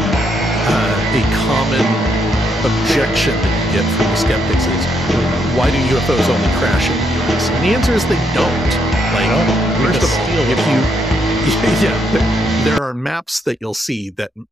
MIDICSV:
0, 0, Header, 1, 4, 480
1, 0, Start_track
1, 0, Key_signature, 0, "minor"
1, 0, Tempo, 548948
1, 111, Time_signature, 4, 2, 24, 8
1, 11176, End_track
2, 0, Start_track
2, 0, Title_t, "Distorted electric guitar"
2, 0, Program_c, 0, 30
2, 0, Note_on_c, 0, 43, 68
2, 0, Note_on_c, 0, 50, 74
2, 0, Note_on_c, 0, 55, 82
2, 96, Note_off_c, 0, 55, 0
2, 101, Note_off_c, 0, 50, 0
2, 104, Note_on_c, 0, 45, 96
2, 108, Note_off_c, 0, 43, 0
2, 115, Note_on_c, 0, 52, 113
2, 125, Note_on_c, 0, 57, 109
2, 352, Note_off_c, 0, 57, 0
2, 355, Note_on_c, 0, 57, 77
2, 367, Note_off_c, 0, 52, 0
2, 370, Note_on_c, 0, 52, 62
2, 589, Note_off_c, 0, 45, 0
2, 593, Note_on_c, 0, 45, 84
2, 601, Note_off_c, 0, 52, 0
2, 605, Note_on_c, 0, 52, 83
2, 608, Note_off_c, 0, 57, 0
2, 612, Note_on_c, 0, 57, 90
2, 840, Note_off_c, 0, 57, 0
2, 844, Note_on_c, 0, 57, 74
2, 860, Note_off_c, 0, 52, 0
2, 863, Note_on_c, 0, 52, 62
2, 1081, Note_off_c, 0, 45, 0
2, 1081, Note_off_c, 0, 52, 0
2, 1084, Note_on_c, 0, 45, 89
2, 1091, Note_on_c, 0, 52, 106
2, 1097, Note_off_c, 0, 57, 0
2, 1101, Note_on_c, 0, 57, 112
2, 1319, Note_off_c, 0, 57, 0
2, 1322, Note_on_c, 0, 57, 79
2, 1332, Note_off_c, 0, 52, 0
2, 1343, Note_on_c, 0, 52, 63
2, 1546, Note_off_c, 0, 45, 0
2, 1556, Note_on_c, 0, 45, 73
2, 1558, Note_off_c, 0, 52, 0
2, 1569, Note_on_c, 0, 52, 90
2, 1576, Note_off_c, 0, 57, 0
2, 1579, Note_on_c, 0, 57, 83
2, 1787, Note_off_c, 0, 57, 0
2, 1791, Note_on_c, 0, 57, 86
2, 1805, Note_off_c, 0, 52, 0
2, 1816, Note_on_c, 0, 52, 59
2, 2022, Note_off_c, 0, 45, 0
2, 2031, Note_off_c, 0, 52, 0
2, 2032, Note_on_c, 0, 45, 105
2, 2042, Note_on_c, 0, 52, 107
2, 2044, Note_off_c, 0, 57, 0
2, 2047, Note_on_c, 0, 57, 120
2, 2264, Note_off_c, 0, 57, 0
2, 2267, Note_on_c, 0, 57, 81
2, 2275, Note_off_c, 0, 52, 0
2, 2286, Note_on_c, 0, 52, 58
2, 2485, Note_off_c, 0, 45, 0
2, 2496, Note_on_c, 0, 45, 83
2, 2502, Note_off_c, 0, 52, 0
2, 2512, Note_on_c, 0, 52, 90
2, 2514, Note_off_c, 0, 57, 0
2, 2518, Note_on_c, 0, 57, 94
2, 2749, Note_off_c, 0, 57, 0
2, 2752, Note_on_c, 0, 57, 82
2, 2760, Note_off_c, 0, 52, 0
2, 2771, Note_on_c, 0, 52, 68
2, 2986, Note_off_c, 0, 45, 0
2, 2994, Note_off_c, 0, 52, 0
2, 2995, Note_on_c, 0, 45, 93
2, 3001, Note_off_c, 0, 57, 0
2, 3005, Note_on_c, 0, 52, 105
2, 3012, Note_on_c, 0, 57, 107
2, 3226, Note_off_c, 0, 57, 0
2, 3236, Note_on_c, 0, 57, 72
2, 3244, Note_off_c, 0, 52, 0
2, 3255, Note_on_c, 0, 52, 63
2, 3461, Note_off_c, 0, 45, 0
2, 3469, Note_off_c, 0, 52, 0
2, 3472, Note_on_c, 0, 45, 82
2, 3479, Note_on_c, 0, 52, 81
2, 3483, Note_off_c, 0, 57, 0
2, 3493, Note_on_c, 0, 57, 82
2, 3713, Note_off_c, 0, 57, 0
2, 3723, Note_on_c, 0, 57, 85
2, 3731, Note_off_c, 0, 52, 0
2, 3741, Note_on_c, 0, 52, 68
2, 3940, Note_off_c, 0, 45, 0
2, 3945, Note_off_c, 0, 57, 0
2, 3954, Note_off_c, 0, 52, 0
2, 3961, Note_on_c, 0, 41, 99
2, 3971, Note_on_c, 0, 48, 109
2, 3978, Note_on_c, 0, 53, 102
2, 4195, Note_off_c, 0, 53, 0
2, 4206, Note_on_c, 0, 53, 81
2, 4219, Note_off_c, 0, 48, 0
2, 4230, Note_on_c, 0, 48, 62
2, 4436, Note_off_c, 0, 41, 0
2, 4445, Note_off_c, 0, 48, 0
2, 4446, Note_on_c, 0, 41, 90
2, 4455, Note_on_c, 0, 48, 78
2, 4456, Note_off_c, 0, 53, 0
2, 4466, Note_on_c, 0, 53, 83
2, 4671, Note_off_c, 0, 53, 0
2, 4682, Note_on_c, 0, 53, 83
2, 4694, Note_off_c, 0, 48, 0
2, 4705, Note_on_c, 0, 48, 74
2, 4902, Note_off_c, 0, 41, 0
2, 4907, Note_off_c, 0, 48, 0
2, 4912, Note_on_c, 0, 41, 93
2, 4917, Note_off_c, 0, 53, 0
2, 4918, Note_on_c, 0, 48, 91
2, 4928, Note_on_c, 0, 53, 117
2, 5147, Note_off_c, 0, 53, 0
2, 5158, Note_on_c, 0, 53, 72
2, 5169, Note_off_c, 0, 48, 0
2, 5180, Note_on_c, 0, 48, 63
2, 5391, Note_off_c, 0, 41, 0
2, 5401, Note_on_c, 0, 41, 85
2, 5406, Note_off_c, 0, 48, 0
2, 5410, Note_off_c, 0, 53, 0
2, 5416, Note_on_c, 0, 48, 88
2, 5421, Note_on_c, 0, 53, 93
2, 5634, Note_off_c, 0, 53, 0
2, 5644, Note_on_c, 0, 53, 81
2, 5657, Note_off_c, 0, 48, 0
2, 5668, Note_on_c, 0, 48, 72
2, 5864, Note_off_c, 0, 41, 0
2, 5866, Note_off_c, 0, 53, 0
2, 5877, Note_off_c, 0, 48, 0
2, 5883, Note_on_c, 0, 40, 105
2, 5893, Note_on_c, 0, 47, 109
2, 5902, Note_on_c, 0, 52, 118
2, 6133, Note_off_c, 0, 52, 0
2, 6136, Note_on_c, 0, 52, 72
2, 6140, Note_off_c, 0, 47, 0
2, 6150, Note_on_c, 0, 47, 62
2, 6355, Note_off_c, 0, 40, 0
2, 6366, Note_on_c, 0, 40, 76
2, 6367, Note_off_c, 0, 47, 0
2, 6378, Note_on_c, 0, 47, 88
2, 6385, Note_off_c, 0, 52, 0
2, 6388, Note_on_c, 0, 52, 87
2, 6596, Note_off_c, 0, 52, 0
2, 6599, Note_on_c, 0, 52, 80
2, 6611, Note_off_c, 0, 47, 0
2, 6622, Note_on_c, 0, 47, 74
2, 6833, Note_off_c, 0, 40, 0
2, 6840, Note_off_c, 0, 47, 0
2, 6843, Note_on_c, 0, 40, 93
2, 6850, Note_on_c, 0, 47, 107
2, 6855, Note_off_c, 0, 52, 0
2, 6859, Note_on_c, 0, 52, 115
2, 7082, Note_off_c, 0, 52, 0
2, 7086, Note_on_c, 0, 52, 72
2, 7098, Note_off_c, 0, 47, 0
2, 7108, Note_on_c, 0, 47, 62
2, 7311, Note_off_c, 0, 40, 0
2, 7321, Note_on_c, 0, 40, 82
2, 7326, Note_off_c, 0, 47, 0
2, 7336, Note_on_c, 0, 47, 83
2, 7339, Note_off_c, 0, 52, 0
2, 7343, Note_on_c, 0, 52, 85
2, 7569, Note_off_c, 0, 52, 0
2, 7573, Note_on_c, 0, 52, 79
2, 7582, Note_off_c, 0, 47, 0
2, 7593, Note_on_c, 0, 47, 67
2, 7783, Note_off_c, 0, 40, 0
2, 7799, Note_off_c, 0, 47, 0
2, 7803, Note_on_c, 0, 45, 101
2, 7813, Note_off_c, 0, 52, 0
2, 7817, Note_on_c, 0, 52, 94
2, 7823, Note_on_c, 0, 57, 119
2, 8042, Note_off_c, 0, 57, 0
2, 8045, Note_on_c, 0, 57, 78
2, 8063, Note_off_c, 0, 52, 0
2, 8067, Note_on_c, 0, 52, 65
2, 8282, Note_off_c, 0, 45, 0
2, 8286, Note_on_c, 0, 45, 85
2, 8294, Note_off_c, 0, 52, 0
2, 8297, Note_on_c, 0, 52, 80
2, 8303, Note_off_c, 0, 57, 0
2, 8306, Note_on_c, 0, 57, 83
2, 8524, Note_off_c, 0, 57, 0
2, 8527, Note_on_c, 0, 57, 85
2, 8544, Note_off_c, 0, 52, 0
2, 8547, Note_on_c, 0, 52, 60
2, 8759, Note_off_c, 0, 45, 0
2, 8762, Note_on_c, 0, 45, 96
2, 8766, Note_off_c, 0, 52, 0
2, 8777, Note_on_c, 0, 52, 100
2, 8784, Note_off_c, 0, 57, 0
2, 8788, Note_on_c, 0, 57, 114
2, 8991, Note_off_c, 0, 57, 0
2, 8994, Note_on_c, 0, 57, 64
2, 9006, Note_off_c, 0, 52, 0
2, 9017, Note_on_c, 0, 52, 57
2, 9212, Note_off_c, 0, 45, 0
2, 9223, Note_off_c, 0, 52, 0
2, 9223, Note_on_c, 0, 45, 81
2, 9233, Note_on_c, 0, 52, 84
2, 9243, Note_off_c, 0, 57, 0
2, 9247, Note_on_c, 0, 57, 96
2, 9464, Note_off_c, 0, 57, 0
2, 9467, Note_on_c, 0, 57, 80
2, 9478, Note_off_c, 0, 52, 0
2, 9488, Note_on_c, 0, 52, 66
2, 9696, Note_off_c, 0, 45, 0
2, 9703, Note_off_c, 0, 52, 0
2, 9706, Note_on_c, 0, 45, 110
2, 9714, Note_on_c, 0, 52, 105
2, 9717, Note_off_c, 0, 57, 0
2, 9720, Note_on_c, 0, 57, 111
2, 9933, Note_off_c, 0, 57, 0
2, 9936, Note_on_c, 0, 57, 73
2, 9939, Note_off_c, 0, 52, 0
2, 9949, Note_on_c, 0, 52, 60
2, 10162, Note_off_c, 0, 45, 0
2, 10173, Note_on_c, 0, 45, 84
2, 10174, Note_off_c, 0, 52, 0
2, 10184, Note_on_c, 0, 52, 89
2, 10186, Note_off_c, 0, 57, 0
2, 10189, Note_on_c, 0, 57, 83
2, 10410, Note_off_c, 0, 57, 0
2, 10414, Note_on_c, 0, 57, 76
2, 10423, Note_off_c, 0, 52, 0
2, 10434, Note_on_c, 0, 52, 61
2, 10642, Note_off_c, 0, 45, 0
2, 10647, Note_off_c, 0, 52, 0
2, 10653, Note_on_c, 0, 45, 104
2, 10657, Note_on_c, 0, 52, 103
2, 10658, Note_off_c, 0, 57, 0
2, 10669, Note_on_c, 0, 57, 108
2, 10875, Note_off_c, 0, 57, 0
2, 10886, Note_on_c, 0, 57, 74
2, 10895, Note_off_c, 0, 52, 0
2, 10905, Note_on_c, 0, 52, 64
2, 11123, Note_off_c, 0, 45, 0
2, 11134, Note_on_c, 0, 45, 87
2, 11135, Note_off_c, 0, 52, 0
2, 11143, Note_off_c, 0, 57, 0
2, 11146, Note_on_c, 0, 52, 75
2, 11176, Note_off_c, 0, 45, 0
2, 11176, Note_off_c, 0, 52, 0
2, 11176, End_track
3, 0, Start_track
3, 0, Title_t, "Fingered electric bass"
3, 0, Program_c, 1, 33
3, 120, Note_on_c, 1, 33, 92
3, 316, Note_off_c, 1, 33, 0
3, 366, Note_on_c, 1, 33, 100
3, 560, Note_off_c, 1, 33, 0
3, 611, Note_on_c, 1, 33, 99
3, 803, Note_off_c, 1, 33, 0
3, 846, Note_on_c, 1, 33, 94
3, 1040, Note_off_c, 1, 33, 0
3, 1080, Note_on_c, 1, 33, 84
3, 1277, Note_off_c, 1, 33, 0
3, 1326, Note_on_c, 1, 33, 100
3, 1520, Note_off_c, 1, 33, 0
3, 1557, Note_on_c, 1, 45, 91
3, 1755, Note_off_c, 1, 45, 0
3, 1804, Note_on_c, 1, 33, 93
3, 1999, Note_off_c, 1, 33, 0
3, 2040, Note_on_c, 1, 33, 93
3, 2237, Note_off_c, 1, 33, 0
3, 2283, Note_on_c, 1, 33, 92
3, 2479, Note_off_c, 1, 33, 0
3, 2516, Note_on_c, 1, 33, 96
3, 2715, Note_off_c, 1, 33, 0
3, 2755, Note_on_c, 1, 33, 97
3, 2954, Note_off_c, 1, 33, 0
3, 3005, Note_on_c, 1, 33, 89
3, 3200, Note_off_c, 1, 33, 0
3, 3239, Note_on_c, 1, 40, 102
3, 3437, Note_off_c, 1, 40, 0
3, 3476, Note_on_c, 1, 33, 88
3, 3675, Note_off_c, 1, 33, 0
3, 3728, Note_on_c, 1, 28, 95
3, 3922, Note_off_c, 1, 28, 0
3, 3964, Note_on_c, 1, 29, 87
3, 4160, Note_off_c, 1, 29, 0
3, 4198, Note_on_c, 1, 29, 97
3, 4396, Note_off_c, 1, 29, 0
3, 4441, Note_on_c, 1, 29, 101
3, 4639, Note_off_c, 1, 29, 0
3, 4678, Note_on_c, 1, 29, 83
3, 4877, Note_off_c, 1, 29, 0
3, 4930, Note_on_c, 1, 29, 92
3, 5123, Note_off_c, 1, 29, 0
3, 5164, Note_on_c, 1, 29, 103
3, 5360, Note_off_c, 1, 29, 0
3, 5401, Note_on_c, 1, 41, 90
3, 5598, Note_off_c, 1, 41, 0
3, 5650, Note_on_c, 1, 29, 94
3, 5844, Note_off_c, 1, 29, 0
3, 5887, Note_on_c, 1, 28, 91
3, 6082, Note_off_c, 1, 28, 0
3, 6126, Note_on_c, 1, 28, 104
3, 6321, Note_off_c, 1, 28, 0
3, 6363, Note_on_c, 1, 28, 100
3, 6559, Note_off_c, 1, 28, 0
3, 6591, Note_on_c, 1, 28, 90
3, 6792, Note_off_c, 1, 28, 0
3, 6847, Note_on_c, 1, 28, 87
3, 7041, Note_off_c, 1, 28, 0
3, 7075, Note_on_c, 1, 35, 102
3, 7274, Note_off_c, 1, 35, 0
3, 7318, Note_on_c, 1, 28, 85
3, 7516, Note_off_c, 1, 28, 0
3, 7569, Note_on_c, 1, 28, 90
3, 7762, Note_off_c, 1, 28, 0
3, 7807, Note_on_c, 1, 33, 94
3, 8001, Note_off_c, 1, 33, 0
3, 8047, Note_on_c, 1, 33, 95
3, 8241, Note_off_c, 1, 33, 0
3, 8280, Note_on_c, 1, 33, 99
3, 8476, Note_off_c, 1, 33, 0
3, 8514, Note_on_c, 1, 33, 92
3, 8712, Note_off_c, 1, 33, 0
3, 8763, Note_on_c, 1, 33, 92
3, 8958, Note_off_c, 1, 33, 0
3, 9006, Note_on_c, 1, 33, 90
3, 9199, Note_off_c, 1, 33, 0
3, 9240, Note_on_c, 1, 45, 97
3, 9435, Note_off_c, 1, 45, 0
3, 9479, Note_on_c, 1, 33, 94
3, 9675, Note_off_c, 1, 33, 0
3, 9715, Note_on_c, 1, 33, 92
3, 9912, Note_off_c, 1, 33, 0
3, 9966, Note_on_c, 1, 33, 92
3, 10158, Note_off_c, 1, 33, 0
3, 10195, Note_on_c, 1, 33, 103
3, 10391, Note_off_c, 1, 33, 0
3, 10430, Note_on_c, 1, 33, 89
3, 10628, Note_off_c, 1, 33, 0
3, 10672, Note_on_c, 1, 33, 95
3, 10869, Note_off_c, 1, 33, 0
3, 10908, Note_on_c, 1, 40, 96
3, 11106, Note_off_c, 1, 40, 0
3, 11176, End_track
4, 0, Start_track
4, 0, Title_t, "Drums"
4, 0, Note_on_c, 9, 38, 81
4, 86, Note_off_c, 9, 38, 0
4, 110, Note_on_c, 9, 49, 127
4, 117, Note_on_c, 9, 36, 124
4, 198, Note_off_c, 9, 49, 0
4, 204, Note_off_c, 9, 36, 0
4, 357, Note_on_c, 9, 46, 66
4, 445, Note_off_c, 9, 46, 0
4, 491, Note_on_c, 9, 38, 35
4, 579, Note_off_c, 9, 38, 0
4, 593, Note_on_c, 9, 46, 86
4, 603, Note_on_c, 9, 38, 110
4, 681, Note_off_c, 9, 46, 0
4, 690, Note_off_c, 9, 38, 0
4, 840, Note_on_c, 9, 46, 68
4, 928, Note_off_c, 9, 46, 0
4, 1079, Note_on_c, 9, 46, 95
4, 1080, Note_on_c, 9, 36, 111
4, 1166, Note_off_c, 9, 46, 0
4, 1167, Note_off_c, 9, 36, 0
4, 1316, Note_on_c, 9, 46, 76
4, 1404, Note_off_c, 9, 46, 0
4, 1558, Note_on_c, 9, 46, 94
4, 1567, Note_on_c, 9, 38, 127
4, 1645, Note_off_c, 9, 46, 0
4, 1655, Note_off_c, 9, 38, 0
4, 1799, Note_on_c, 9, 46, 64
4, 1800, Note_on_c, 9, 36, 80
4, 1886, Note_off_c, 9, 46, 0
4, 1887, Note_off_c, 9, 36, 0
4, 2039, Note_on_c, 9, 46, 93
4, 2040, Note_on_c, 9, 36, 117
4, 2127, Note_off_c, 9, 46, 0
4, 2128, Note_off_c, 9, 36, 0
4, 2284, Note_on_c, 9, 46, 65
4, 2372, Note_off_c, 9, 46, 0
4, 2414, Note_on_c, 9, 38, 35
4, 2501, Note_off_c, 9, 38, 0
4, 2522, Note_on_c, 9, 46, 78
4, 2532, Note_on_c, 9, 38, 116
4, 2610, Note_off_c, 9, 46, 0
4, 2619, Note_off_c, 9, 38, 0
4, 2768, Note_on_c, 9, 46, 60
4, 2856, Note_off_c, 9, 46, 0
4, 3003, Note_on_c, 9, 36, 126
4, 3006, Note_on_c, 9, 46, 85
4, 3091, Note_off_c, 9, 36, 0
4, 3093, Note_off_c, 9, 46, 0
4, 3245, Note_on_c, 9, 46, 64
4, 3332, Note_off_c, 9, 46, 0
4, 3487, Note_on_c, 9, 46, 93
4, 3497, Note_on_c, 9, 38, 126
4, 3574, Note_off_c, 9, 46, 0
4, 3584, Note_off_c, 9, 38, 0
4, 3725, Note_on_c, 9, 36, 93
4, 3726, Note_on_c, 9, 46, 68
4, 3813, Note_off_c, 9, 36, 0
4, 3813, Note_off_c, 9, 46, 0
4, 3962, Note_on_c, 9, 46, 84
4, 3965, Note_on_c, 9, 36, 122
4, 4050, Note_off_c, 9, 46, 0
4, 4052, Note_off_c, 9, 36, 0
4, 4207, Note_on_c, 9, 46, 67
4, 4295, Note_off_c, 9, 46, 0
4, 4337, Note_on_c, 9, 38, 35
4, 4424, Note_off_c, 9, 38, 0
4, 4443, Note_on_c, 9, 46, 89
4, 4453, Note_on_c, 9, 38, 104
4, 4531, Note_off_c, 9, 46, 0
4, 4540, Note_off_c, 9, 38, 0
4, 4689, Note_on_c, 9, 46, 63
4, 4776, Note_off_c, 9, 46, 0
4, 4928, Note_on_c, 9, 36, 119
4, 4928, Note_on_c, 9, 46, 100
4, 5015, Note_off_c, 9, 36, 0
4, 5015, Note_off_c, 9, 46, 0
4, 5164, Note_on_c, 9, 46, 71
4, 5252, Note_off_c, 9, 46, 0
4, 5401, Note_on_c, 9, 46, 106
4, 5411, Note_on_c, 9, 38, 127
4, 5489, Note_off_c, 9, 46, 0
4, 5498, Note_off_c, 9, 38, 0
4, 5647, Note_on_c, 9, 36, 88
4, 5647, Note_on_c, 9, 46, 68
4, 5734, Note_off_c, 9, 36, 0
4, 5734, Note_off_c, 9, 46, 0
4, 5888, Note_on_c, 9, 46, 93
4, 5889, Note_on_c, 9, 36, 116
4, 5975, Note_off_c, 9, 46, 0
4, 5976, Note_off_c, 9, 36, 0
4, 6129, Note_on_c, 9, 46, 58
4, 6216, Note_off_c, 9, 46, 0
4, 6255, Note_on_c, 9, 38, 35
4, 6343, Note_off_c, 9, 38, 0
4, 6361, Note_on_c, 9, 46, 83
4, 6371, Note_on_c, 9, 38, 116
4, 6449, Note_off_c, 9, 46, 0
4, 6458, Note_off_c, 9, 38, 0
4, 6605, Note_on_c, 9, 46, 64
4, 6692, Note_off_c, 9, 46, 0
4, 6841, Note_on_c, 9, 46, 84
4, 6846, Note_on_c, 9, 36, 127
4, 6928, Note_off_c, 9, 46, 0
4, 6933, Note_off_c, 9, 36, 0
4, 7086, Note_on_c, 9, 46, 64
4, 7173, Note_off_c, 9, 46, 0
4, 7320, Note_on_c, 9, 46, 96
4, 7329, Note_on_c, 9, 38, 127
4, 7407, Note_off_c, 9, 46, 0
4, 7417, Note_off_c, 9, 38, 0
4, 7564, Note_on_c, 9, 46, 60
4, 7565, Note_on_c, 9, 36, 82
4, 7651, Note_off_c, 9, 46, 0
4, 7652, Note_off_c, 9, 36, 0
4, 7801, Note_on_c, 9, 49, 115
4, 7805, Note_on_c, 9, 36, 127
4, 7889, Note_off_c, 9, 49, 0
4, 7892, Note_off_c, 9, 36, 0
4, 8038, Note_on_c, 9, 46, 68
4, 8126, Note_off_c, 9, 46, 0
4, 8171, Note_on_c, 9, 38, 35
4, 8259, Note_off_c, 9, 38, 0
4, 8281, Note_on_c, 9, 46, 84
4, 8291, Note_on_c, 9, 38, 112
4, 8368, Note_off_c, 9, 46, 0
4, 8378, Note_off_c, 9, 38, 0
4, 8523, Note_on_c, 9, 46, 64
4, 8611, Note_off_c, 9, 46, 0
4, 8760, Note_on_c, 9, 46, 98
4, 8761, Note_on_c, 9, 36, 126
4, 8847, Note_off_c, 9, 46, 0
4, 8849, Note_off_c, 9, 36, 0
4, 9001, Note_on_c, 9, 46, 71
4, 9089, Note_off_c, 9, 46, 0
4, 9239, Note_on_c, 9, 46, 108
4, 9249, Note_on_c, 9, 38, 127
4, 9327, Note_off_c, 9, 46, 0
4, 9336, Note_off_c, 9, 38, 0
4, 9478, Note_on_c, 9, 36, 84
4, 9478, Note_on_c, 9, 46, 68
4, 9565, Note_off_c, 9, 36, 0
4, 9566, Note_off_c, 9, 46, 0
4, 9713, Note_on_c, 9, 46, 98
4, 9716, Note_on_c, 9, 36, 121
4, 9801, Note_off_c, 9, 46, 0
4, 9803, Note_off_c, 9, 36, 0
4, 9951, Note_on_c, 9, 46, 69
4, 10039, Note_off_c, 9, 46, 0
4, 10083, Note_on_c, 9, 38, 33
4, 10170, Note_off_c, 9, 38, 0
4, 10194, Note_on_c, 9, 46, 89
4, 10204, Note_on_c, 9, 38, 117
4, 10282, Note_off_c, 9, 46, 0
4, 10291, Note_off_c, 9, 38, 0
4, 10432, Note_on_c, 9, 46, 60
4, 10520, Note_off_c, 9, 46, 0
4, 10666, Note_on_c, 9, 46, 93
4, 10671, Note_on_c, 9, 36, 118
4, 10754, Note_off_c, 9, 46, 0
4, 10758, Note_off_c, 9, 36, 0
4, 10913, Note_on_c, 9, 46, 69
4, 11001, Note_off_c, 9, 46, 0
4, 11176, End_track
0, 0, End_of_file